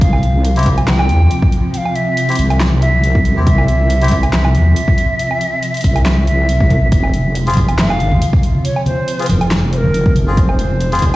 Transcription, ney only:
0.02 F5
0.88 G5
1.74 F5 G5
1.95 E5
2.82 E5
3.47 E5
4.33 E5
6.27 E5
6.92 E5
7.78 E5
7.89 F5
8.65 C#5
8.86 C5
9.73 C5
9.78 A#4
10.37 C#5
10.42 C5

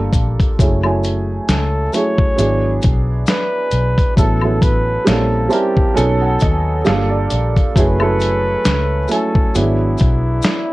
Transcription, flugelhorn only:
Already playing: A4
1.50 A4
1.95 C#5
3.29 B4
4.18 A4
4.63 B4
5.08 A4
5.53 G4
5.97 A4
7.78 B4
9.12 A4
9.57 E4

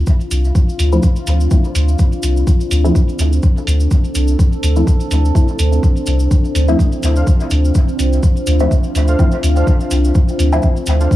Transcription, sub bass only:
0.31 C2
0.79 D2
1.27 D2
1.75 D2
2.23 C2
2.71 D2
3.19 D2
3.67 D2
4.15 C2
4.63 D2
5.11 D2
5.59 D2
6.07 C2
6.55 D2
7.03 D2
7.51 D2
7.99 C2
8.47 D2
8.95 D2
9.43 D2
9.91 C2
10.39 D2
10.87 D2

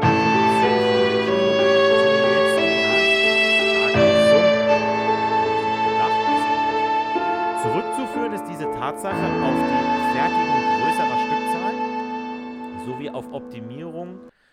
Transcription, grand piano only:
0.02 A1 A2
0.33 G4
0.64 F#4
0.95 G4
1.27 G3
1.59 G4
1.91 A3
2.24 G4
2.57 E4
2.90 G4
3.23 A3
3.59 G4
3.94 A1 A2
4.31 A4
4.69 G#4
5.07 A4
5.45 A3
5.85 A4
6.27 D4
6.70 A4
7.15 F4
7.64 A4
8.13 D4
8.64 A4
9.10 A1
9.19 E2
9.26 E3
9.34 A3
9.42 C#4
9.50 E4

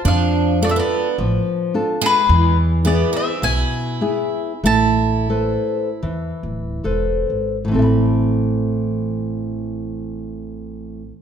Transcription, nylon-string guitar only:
0.05 F3
0.62 D4 F4 A4
1.19 F3
1.74 D4 F4 A4
2.30 E3
2.85 B3 E4 G#4
3.42 B2
4.01 B3 E4 G#4
4.64 A3
5.30 A4 B4 C5
6.03 E3
6.84 A4 B4 C5
7.65 A2 E3
7.72 C4 A4
7.79 E5 B5

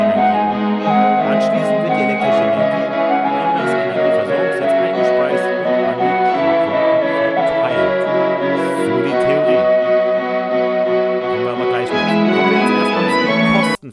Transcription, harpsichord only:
Already playing: B2 G#3 D#4 G#4
0.17 B2
0.51 B2
0.80 G#3 C4 G#4
0.85 D#3
1.18 D#3
1.53 D#3
1.88 D#3
2.18 G#3 C#4 G#4
2.23 C#3
2.58 C#3
2.91 C#3
3.25 C#3
3.56 C#3 F#4 A#4
3.93 C#3
4.28 C#3
4.61 C#3
4.93 B2 F#4 B4
5.29 B2
5.65 B2
5.98 B2
6.28 A3 E4 A4
6.33 C#3
6.67 C#3
7.01 C#3
7.37 C#3
7.68 C#3 E4 A#4
8.06 C#3
8.40 C#3
8.76 C#3
9.07 B2 F#4 B4
9.46 B2
9.80 B2
10.15 B2
10.51 B2
10.86 B2
11.22 B2
11.55 B2
11.90 E2 G#3 E4 B4
12.25 F#2
12.59 G#2
12.92 F#2
13.28 E2 A3 E4 A4
13.62 D#2

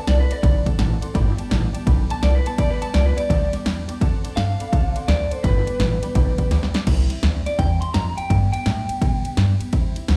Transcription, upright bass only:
0.08 C2
0.31 muted upright bass stroke
0.43 B1
0.66 muted upright bass stroke
0.79 A1
1.03 muted upright bass stroke
1.15 G1
1.39 muted upright bass stroke
1.51 A1
1.74 muted upright bass stroke
1.87 B1
2.10 muted upright bass stroke
2.23 C2
2.46 muted upright bass stroke
2.58 D2
2.82 muted upright bass stroke
2.94 C#2
3.30 D2
3.53 muted upright bass stroke
3.66 E2
3.89 muted upright bass stroke
4.01 F#2
4.24 muted upright bass stroke
4.37 G2
4.60 muted upright bass stroke
4.73 C2
4.96 muted upright bass stroke
5.08 D2
5.31 muted upright bass stroke
5.44 G1
5.67 muted upright bass stroke
5.79 A1
6.03 muted upright bass stroke
6.15 B1
6.38 muted upright bass stroke
6.51 D2
6.74 muted upright bass stroke
6.87 C2
7.10 muted upright bass stroke
7.23 D2
7.46 muted upright bass stroke
7.59 E2
7.82 muted upright bass stroke
7.95 F2
8.18 muted upright bass stroke
8.30 G2
8.53 muted upright bass stroke
8.66 A2
8.89 muted upright bass stroke
9.02 B2
9.25 muted upright bass stroke
9.37 G2
9.60 muted upright bass stroke
9.73 E2
9.96 muted upright bass stroke
10.09 D2

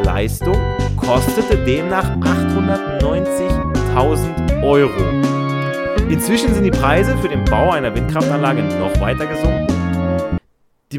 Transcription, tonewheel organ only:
Already playing: G3 B3 F#4 A4
0.41 G3 B3 F#4 B4
1.02 G3 B3 F#4 B4
1.77 G3 E4 F4 A4
2.25 G3 E4 F4 G4
3.25 F#3 C#4 D#4 A#4
3.74 F#3 C4 E4 G#4
4.73 F3 C#4 D#4 C5
5.23 F3 C#4 D#4 C#5
6.22 F3 C4 D#4 G#4
6.72 D3 G#3 C4 G4
7.72 D#3 G3 C4 F4
8.21 D#3 G3 C4 F4
9.20 D#3 A#3 C4 F#4
9.70 D#3 A3 C#4 F4

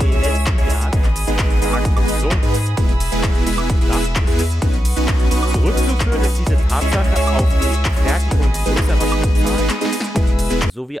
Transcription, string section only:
Already playing: G#4 E5 C#6 E6
0.93 D#5 B5 D#6
2.77 E5 E6
4.62 B4 F#5 C#6 D#6
6.47 G#4 E5 C#6 E6
8.31 D#5 B5 D#6
10.16 G#4 E5 B5 E6

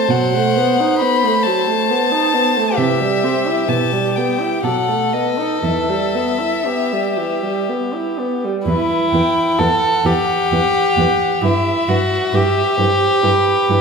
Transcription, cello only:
0.09 B2
2.78 C3
3.69 B2
4.64 B2
5.63 E2
8.67 E2
9.13 E2
9.59 E2
10.05 E2
10.52 E2
10.97 E2
11.42 G2
11.88 G2
12.33 G2
12.78 G2
13.23 G2
13.69 G2

